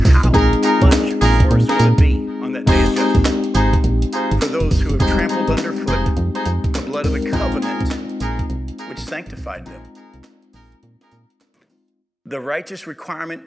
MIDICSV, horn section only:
0, 0, Header, 1, 2, 480
1, 0, Start_track
1, 0, Tempo, 582524
1, 281, Time_signature, 4, 2, 24, 8
1, 10817, End_track
2, 0, Start_track
2, 0, Title_t, "Horn section"
2, 0, Program_c, 0, 61
2, 277, Note_on_c, 0, 63, 98
2, 279, Note_on_c, 0, 65, 85
2, 280, Note_on_c, 0, 68, 90
2, 282, Note_on_c, 0, 70, 108
2, 446, Note_off_c, 0, 63, 0
2, 447, Note_off_c, 0, 65, 0
2, 448, Note_off_c, 0, 68, 0
2, 449, Note_off_c, 0, 70, 0
2, 517, Note_on_c, 0, 63, 86
2, 519, Note_on_c, 0, 65, 76
2, 521, Note_on_c, 0, 68, 73
2, 522, Note_on_c, 0, 70, 88
2, 686, Note_off_c, 0, 63, 0
2, 687, Note_off_c, 0, 65, 0
2, 688, Note_off_c, 0, 68, 0
2, 689, Note_off_c, 0, 70, 0
2, 997, Note_on_c, 0, 63, 80
2, 999, Note_on_c, 0, 65, 69
2, 1000, Note_on_c, 0, 68, 77
2, 1002, Note_on_c, 0, 70, 85
2, 1166, Note_off_c, 0, 63, 0
2, 1167, Note_off_c, 0, 65, 0
2, 1168, Note_off_c, 0, 68, 0
2, 1169, Note_off_c, 0, 70, 0
2, 1391, Note_on_c, 0, 63, 80
2, 1392, Note_on_c, 0, 65, 68
2, 1394, Note_on_c, 0, 68, 70
2, 1395, Note_on_c, 0, 70, 90
2, 1506, Note_off_c, 0, 63, 0
2, 1507, Note_off_c, 0, 65, 0
2, 1507, Note_off_c, 0, 68, 0
2, 1508, Note_off_c, 0, 70, 0
2, 2199, Note_on_c, 0, 63, 97
2, 2200, Note_on_c, 0, 65, 93
2, 2202, Note_on_c, 0, 68, 89
2, 2204, Note_on_c, 0, 72, 103
2, 2367, Note_off_c, 0, 63, 0
2, 2368, Note_off_c, 0, 65, 0
2, 2369, Note_off_c, 0, 68, 0
2, 2369, Note_off_c, 0, 72, 0
2, 2440, Note_on_c, 0, 63, 78
2, 2441, Note_on_c, 0, 65, 71
2, 2443, Note_on_c, 0, 68, 74
2, 2445, Note_on_c, 0, 72, 87
2, 2607, Note_off_c, 0, 63, 0
2, 2608, Note_off_c, 0, 65, 0
2, 2609, Note_off_c, 0, 68, 0
2, 2610, Note_off_c, 0, 72, 0
2, 2918, Note_on_c, 0, 63, 84
2, 2920, Note_on_c, 0, 65, 74
2, 2922, Note_on_c, 0, 68, 74
2, 2923, Note_on_c, 0, 72, 90
2, 3087, Note_off_c, 0, 63, 0
2, 3087, Note_off_c, 0, 65, 0
2, 3088, Note_off_c, 0, 68, 0
2, 3089, Note_off_c, 0, 72, 0
2, 3399, Note_on_c, 0, 63, 79
2, 3401, Note_on_c, 0, 65, 71
2, 3402, Note_on_c, 0, 68, 70
2, 3404, Note_on_c, 0, 72, 83
2, 3567, Note_off_c, 0, 63, 0
2, 3568, Note_off_c, 0, 65, 0
2, 3568, Note_off_c, 0, 68, 0
2, 3569, Note_off_c, 0, 72, 0
2, 4118, Note_on_c, 0, 63, 94
2, 4119, Note_on_c, 0, 65, 88
2, 4121, Note_on_c, 0, 68, 87
2, 4123, Note_on_c, 0, 72, 109
2, 4287, Note_off_c, 0, 63, 0
2, 4287, Note_off_c, 0, 65, 0
2, 4288, Note_off_c, 0, 68, 0
2, 4289, Note_off_c, 0, 72, 0
2, 4358, Note_on_c, 0, 63, 85
2, 4359, Note_on_c, 0, 65, 71
2, 4361, Note_on_c, 0, 68, 75
2, 4362, Note_on_c, 0, 72, 90
2, 4526, Note_off_c, 0, 63, 0
2, 4527, Note_off_c, 0, 65, 0
2, 4528, Note_off_c, 0, 68, 0
2, 4529, Note_off_c, 0, 72, 0
2, 4838, Note_on_c, 0, 63, 83
2, 4840, Note_on_c, 0, 65, 71
2, 4842, Note_on_c, 0, 68, 77
2, 4843, Note_on_c, 0, 72, 88
2, 5007, Note_off_c, 0, 63, 0
2, 5008, Note_off_c, 0, 65, 0
2, 5008, Note_off_c, 0, 68, 0
2, 5009, Note_off_c, 0, 72, 0
2, 5229, Note_on_c, 0, 63, 79
2, 5231, Note_on_c, 0, 65, 73
2, 5233, Note_on_c, 0, 68, 75
2, 5234, Note_on_c, 0, 72, 91
2, 5345, Note_off_c, 0, 63, 0
2, 5346, Note_off_c, 0, 65, 0
2, 5347, Note_off_c, 0, 68, 0
2, 5348, Note_off_c, 0, 72, 0
2, 6038, Note_on_c, 0, 63, 92
2, 6039, Note_on_c, 0, 65, 92
2, 6041, Note_on_c, 0, 68, 82
2, 6042, Note_on_c, 0, 70, 110
2, 6206, Note_off_c, 0, 63, 0
2, 6207, Note_off_c, 0, 65, 0
2, 6208, Note_off_c, 0, 68, 0
2, 6209, Note_off_c, 0, 70, 0
2, 6277, Note_on_c, 0, 63, 79
2, 6279, Note_on_c, 0, 65, 73
2, 6281, Note_on_c, 0, 68, 76
2, 6283, Note_on_c, 0, 70, 92
2, 6446, Note_off_c, 0, 63, 0
2, 6447, Note_off_c, 0, 65, 0
2, 6448, Note_off_c, 0, 68, 0
2, 6449, Note_off_c, 0, 70, 0
2, 6757, Note_on_c, 0, 63, 83
2, 6759, Note_on_c, 0, 65, 79
2, 6761, Note_on_c, 0, 68, 77
2, 6763, Note_on_c, 0, 70, 88
2, 6926, Note_off_c, 0, 63, 0
2, 6927, Note_off_c, 0, 65, 0
2, 6928, Note_off_c, 0, 68, 0
2, 6929, Note_off_c, 0, 70, 0
2, 7238, Note_on_c, 0, 63, 77
2, 7240, Note_on_c, 0, 65, 69
2, 7241, Note_on_c, 0, 68, 68
2, 7243, Note_on_c, 0, 70, 93
2, 7407, Note_off_c, 0, 63, 0
2, 7407, Note_off_c, 0, 65, 0
2, 7408, Note_off_c, 0, 68, 0
2, 7409, Note_off_c, 0, 70, 0
2, 7958, Note_on_c, 0, 63, 94
2, 7960, Note_on_c, 0, 65, 83
2, 7962, Note_on_c, 0, 68, 89
2, 7963, Note_on_c, 0, 70, 99
2, 8127, Note_off_c, 0, 63, 0
2, 8127, Note_off_c, 0, 65, 0
2, 8128, Note_off_c, 0, 68, 0
2, 8129, Note_off_c, 0, 70, 0
2, 8197, Note_on_c, 0, 63, 81
2, 8199, Note_on_c, 0, 65, 72
2, 8200, Note_on_c, 0, 68, 73
2, 8203, Note_on_c, 0, 70, 87
2, 8366, Note_off_c, 0, 63, 0
2, 8367, Note_off_c, 0, 65, 0
2, 8368, Note_off_c, 0, 68, 0
2, 8369, Note_off_c, 0, 70, 0
2, 8677, Note_on_c, 0, 63, 81
2, 8679, Note_on_c, 0, 65, 69
2, 8681, Note_on_c, 0, 68, 70
2, 8683, Note_on_c, 0, 70, 93
2, 8846, Note_off_c, 0, 63, 0
2, 8847, Note_off_c, 0, 65, 0
2, 8848, Note_off_c, 0, 68, 0
2, 8849, Note_off_c, 0, 70, 0
2, 9070, Note_on_c, 0, 63, 83
2, 9071, Note_on_c, 0, 65, 70
2, 9073, Note_on_c, 0, 68, 73
2, 9074, Note_on_c, 0, 70, 88
2, 9186, Note_off_c, 0, 63, 0
2, 9186, Note_off_c, 0, 65, 0
2, 9187, Note_off_c, 0, 68, 0
2, 9188, Note_off_c, 0, 70, 0
2, 10817, End_track
0, 0, End_of_file